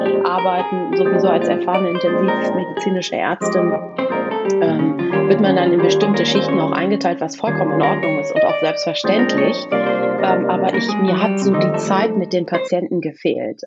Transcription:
Already playing: A#2 F3 G#3 C4 D4
0.06 G4
0.38 A#4
0.59 G#4
0.93 G4
1.04 A#2 F3 G#3 C4 D4
1.41 F4
1.74 D5
1.95 C5
2.06 A#2 F3 G#3 C4 D4
2.28 A#4
2.77 G#4
3.40 F2 F3 G#3 D#4 G4
3.98 C4 C5
4.09 A#2 F3 G#3 A#3 C4 D4 A#4
4.31 A3 A4
4.45 G3 G4
4.65 A#2 A#3
4.79 C#3 C#4
4.99 F3 F4
5.10 D#2 D#3 G3 C#4 F4 G4
5.32 A#2 A#3
5.46 C#3 C#4
5.66 F3 F4
5.78 D#2 D#3 G3 C#4 F4 G4
6.01 G#3 G#4
6.14 A#3 A#4
6.35 C4 C5
6.48 C#4 C#5
7.46 D#2 D#3 G3 C#4 F4
7.83 A#4
8.03 C#5
8.36 D#5
8.49 D5
9.03 A#2 F3 G#3 C4 D4
9.19 A#4
9.38 C#5
9.71 C3 G3 A#3 D4 F4 D5
9.86 C5
10.18 C3 G3 A#3 D4 D#4
10.74 A#3 A#4
10.88 G#3 G#4
11.08 F#3 F#4
11.21 G3 G4
11.41 C3 C4
11.52 F2 D#3 F3 G3 A3 D#4
11.74 A3 A4
12.55 C5

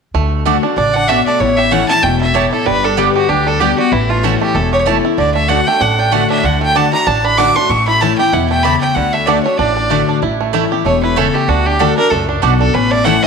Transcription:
0.14 D2 D3 A3
0.45 D3 A3 D4 F#4 D5 F#5
0.63 D4 F#4
0.77 A1 C#3 D4 D5
0.94 D4 F#5
1.08 B2 A3 D4 F#4 D5 E5 F#5
1.26 A3 D5
1.40 A1 A2 E4 C#5
1.57 G4 E5
1.71 E3 A3 C#4 E4 C#5 F#5 A5
1.89 C#4 E4 A5
2.03 E1 B2 A3 G5
2.21 E4 E5
2.34 A2 A3 E4 G4 C#5 A5
2.52 E4 A4
2.66 G1 G2 G3 B4
2.84 D4 A4
2.97 D3 G3 B3 G4 D5 G5
3.15 F#4 G4
3.29 D2 D3 D4 G4
3.47 G3 A4
3.60 D3 G3 B3 G4 D5 G5
3.78 G3 B3 F#4 G4
3.92 A1 A2 E3 E4
4.10 A3 F4
4.23 E3 A3 C#4 E4 F#4 C#5 A5
4.41 A3 G4
4.55 E1 E2 E4 A4
4.73 G4 C#5
4.86 E3 A3 C#4 E4 C#5 A5
5.04 C#4 E4
5.18 D2 D3 D5
5.34 A3 E5
5.48 D3 A3 D4 F#4 D5 F#5
5.67 A3 D4 F#4 G5
5.80 A1 A2 D4 F#5
5.99 D4 G5
6.12 D3 A3 D4 F#4 D5 F#5
6.30 D4 E5
6.43 D2 D3 F#5
6.61 A3 G5
6.75 D3 A3 D4 F#4 D5 F#5 A5
6.93 A3 D4 F#4 A#5
7.07 A1 A2 D4 A5
7.24 D4 B5
7.38 D3 A3 D4 F#4 D5 F#5 D6
7.56 D4 F#4 C6
7.69 A1 A2 A3 C#6
7.88 E4 B5
8.01 E3 A3 C#4 E4 C#5 A5
8.18 C#4 E4 G4 G5
8.33 E2 B2 E4 F#5
8.50 A3 G5
8.63 C#3 A3 E4 G4 C#5 A5 B5
8.81 A3 G5
8.95 D2 D3 F#5
9.13 A3 E5
9.26 D3 A3 D4 F#4 D5 F#5
9.43 A3 D4 F#4 C#5
9.58 A1 A2 D4 D5
9.77 D4
9.90 D3 A3 D4 F#4 D5 F#5
10.09 D4
10.22 A1 A2 E4
10.41 A3
10.53 E3 A3 C#4 E4 C#5 A5
10.71 C#4 E4 G4
10.85 E1 B2 A3 C#5
11.03 E4 B4
11.16 C#3 A3 C#4 E4 A4 C#5 A5
11.34 A3 G4
11.48 D2 D3 D4 F#4
11.66 D4 G4
11.79 D3 A3 D4 F#4 A4 D5 F#5
11.97 D4 F#4 A#4
12.11 C#2 F#2 A3 A4
12.29 D4
12.42 B1 B2 A3 D4 F#4 D5 F#5
12.60 D4 A4
12.74 A1 A2 C#4 B4
12.91 A3 D5
13.05 E3 A3 C#4 E4 C#5 F#5 A5
13.23 E4 D#5

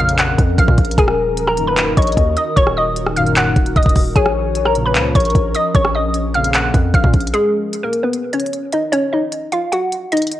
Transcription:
Already playing: A#1 F3 C#4 A#4
0.00 F2 A#2 C#3 F5 F6
0.09 closed hi-hat
0.18 F#5 F#6, clap, closed hi-hat
0.38 F2, kick, closed hi-hat
0.58 A#1 F5 F6, kick, closed hi-hat
0.68 A#2, kick
0.78 A#1, kick, closed hi-hat, open hi-hat
0.85 closed hi-hat
0.91 closed hi-hat
0.98 D#1 D#3 D#4 F#4 G#4 A#4 G#5, kick, closed hi-hat
1.08 cross-stick
1.37 closed hi-hat
1.47 A#4 A#5, cross-stick
1.57 F#2 A#2 D#3, closed hi-hat
1.67 B4 B5
1.77 clap, closed hi-hat
1.97 A#1 C#5 D#5 C#6, kick, closed hi-hat
2.02 closed hi-hat
2.07 closed hi-hat
2.12 closed hi-hat
2.17 D#2, kick, closed hi-hat
2.37 D#5 D#6, closed hi-hat
2.56 D#1 C#5 C#6, kick, closed hi-hat
2.67 cross-stick
2.77 D#5 D#6
2.96 closed hi-hat
3.06 cross-stick
3.16 F#2 A#2 D#3 F5 F6, closed hi-hat
3.26 closed hi-hat
3.36 F#5 F#6, clap, closed hi-hat
3.56 D#1, kick, closed hi-hat
3.66 closed hi-hat
3.76 D#1 D#5 D#6, kick, closed hi-hat
3.83 D#1, kick, closed hi-hat
3.89 closed hi-hat
3.96 D#1, kick, open hi-hat
4.16 A#1 F3 C#4 G#4 C#5 G#5, kick, closed hi-hat
4.26 cross-stick
4.55 closed hi-hat
4.65 A#4 A#5, cross-stick
4.75 A#2 C#3 F3, closed hi-hat
4.86 B4 B5
4.95 C#2, clap, closed hi-hat
5.15 A#1 A#4 C#5 C#6, kick, closed hi-hat
5.20 closed hi-hat
5.25 closed hi-hat
5.30 closed hi-hat
5.35 A#1, kick, closed hi-hat
5.55 D#5 D#6, closed hi-hat
5.75 A#1 C#5 C#6, kick, closed hi-hat
5.85 cross-stick
5.95 D#5 D#6
6.14 closed hi-hat
6.34 F2 A#2 C#3 F5 F6, closed hi-hat
6.44 closed hi-hat
6.54 F#5 F#6, clap, closed hi-hat
6.74 F2, kick, closed hi-hat
6.94 A#1 F5 F6, kick, closed hi-hat
7.04 A#2, kick
7.14 A#1, kick, closed hi-hat, open hi-hat
7.20 closed hi-hat
7.27 closed hi-hat
7.34 G#3 G#4, closed hi-hat
7.73 closed hi-hat
7.83 A#3 A#4
7.93 closed hi-hat
8.03 B3 B4
8.13 closed hi-hat
8.33 C#4 C#5, closed hi-hat
8.40 closed hi-hat
8.46 closed hi-hat
8.53 closed hi-hat
8.72 D#4 D#5, closed hi-hat
8.92 C#4 C#5, closed hi-hat
9.13 D#4 D#5
9.32 closed hi-hat
9.52 F4 F5, closed hi-hat
9.72 F#4 F#5, closed hi-hat
9.92 closed hi-hat
10.12 D#4 D#5, closed hi-hat
10.17 closed hi-hat
10.22 closed hi-hat
10.27 closed hi-hat
10.31 closed hi-hat

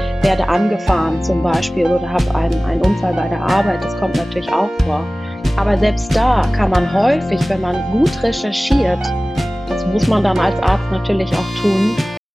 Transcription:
Already playing: F1 F3 A3 F4 C#5 F5
0.21 F3 A3 F4 C#5 F5, snare, ride
0.54 F3 A3 F4 C#5 F5
0.87 C2 F2 C3 F3 A3 C4 F4 A5, kick, ride
1.52 G1 F3 A3 C4 F4, snare, ride
1.85 G5
2.18 A1 F3 A3 C4 F4, snare, ride
2.50 F3 A3 C4 F4, ride
2.83 A#1 A#2 F3 A#3 D4 F4 A#5, kick, ride
3.13 F#5
3.17 G5
3.48 F3 A#3 D4 F4 A#4 D5 F5, snare, ride
3.80 A#3 D4 F4 D5
4.13 F3 A#3 D4 F4, snare, ride
4.46 A#3 D4 F4 A#4
4.79 F2 A#2 F3 A#3 D4 F4, kick, ride
5.44 A1 F3 A#3 D4 F4, snare, ride
5.77 A#3 D4 F4
6.09 G1 F3 A#3 D4 F4, snare, ride
6.43 A#3 D4 F4, ride
6.74 F1 F2 C3 F3 A3 C4 F4 D5 F5, kick, ride
7.00 C5
7.38 F3 A3 C4 F4, snare, ride
7.71 F3 A3 C4 F4 G5
8.04 F3 A3 C4 F4, snare, ride
8.37 F3 A3 C4 F4
8.70 C2 F2 C3 F3 A3 C4 F4 G#5, kick, ride
9.01 F#5
9.05 G5
9.35 G1 F3 A3 C4 F4 F5, snare, ride
9.67 F3 A3 C4 F4 D5
10.00 A1 F3 C4 F4, snare, ride
10.36 F4 A#4, ride
10.66 A#1 A#2 F3 A#3 D4 F4 A4, kick, ride
10.70 D5 F5
10.89 A#4
11.30 F3 A#3 D4 F4, snare, ride
11.95 F3 A#3 D4 F4, snare, ride

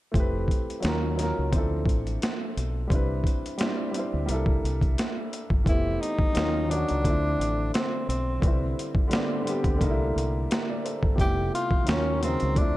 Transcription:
0.12 F1 A3 C4 E4, kick, closed hi-hat
0.17 G4 B4
0.48 kick, closed hi-hat
0.70 closed hi-hat
0.80 D#2 F#3 C#4 D#4, closed hi-hat
0.85 F4 A#4, snare
1.15 F#3 C#4 D#4, closed hi-hat
1.20 F4 A#4, snare
1.39 C#2
1.50 D2 F3 C4, kick, closed hi-hat
1.54 D4 E4 A4
1.86 A1, kick, closed hi-hat
2.07 closed hi-hat
2.22 snare, closed hi-hat
2.57 B1, closed hi-hat
2.88 C2 G3 C4 D4, kick, closed hi-hat
2.94 E4 B4
3.24 kick, closed hi-hat
3.46 closed hi-hat
3.58 G3 C4 D4, snare, closed hi-hat
3.63 E4 D5
3.91 G3 C4 D4, closed hi-hat
3.97 E4 C5
4.14 D2
4.26 C2 G3 A#3, closed hi-hat
4.30 D4 E4 A4
4.46 kick
4.64 C2, closed hi-hat
4.81 kick, closed hi-hat
4.98 snare, closed hi-hat
5.33 closed hi-hat
5.50 G1, kick
5.64 F1 E3 A3 B3, kick, closed hi-hat
5.69 C4 E4 G4
6.01 D#4, closed hi-hat
6.19 kick
6.33 D#2 D#3 F#3 A#3, closed hi-hat
6.37 C#4 F4, snare
6.67 D#3 F#3 A#3 D4, closed hi-hat
6.73 F#4 C#5
6.88 C#2, closed hi-hat
7.02 D2 D3 F3 A3, kick, closed hi-hat
7.08 C4 E4
7.40 A1, closed hi-hat
7.74 C4, snare, closed hi-hat
8.09 B1 C4, closed hi-hat
8.39 C2 D3 G3, kick
8.43 C4 E4 B4, closed hi-hat
8.79 closed hi-hat
8.95 kick
9.08 D3 G3 B3, closed hi-hat
9.13 C4 D4, snare
9.42 D3 G3
9.46 B3 C4, closed hi-hat
9.50 G4
9.64 D2, kick, closed hi-hat
9.77 D3 G3 A3
9.81 C2 A#3 D#4, kick, closed hi-hat
9.91 E4
10.16 C2, closed hi-hat
10.50 G4 A#4, snare, closed hi-hat
10.70 A#4 D5
10.85 A4 C5, closed hi-hat
11.03 G1 A4, kick
11.16 F1 C3 G3 A3, kick, closed hi-hat
11.20 B3 E4 G4
11.55 F4, closed hi-hat
11.71 kick
11.84 D#3 F#3, closed hi-hat
11.88 D#2 A#3 C#4 F4, snare
12.19 D#3 F#3
12.23 C#3 A#3 C4 D#4, closed hi-hat
12.40 C#2, closed hi-hat
12.53 D3 F3, kick, closed hi-hat
12.57 A3 C4 D4 E4

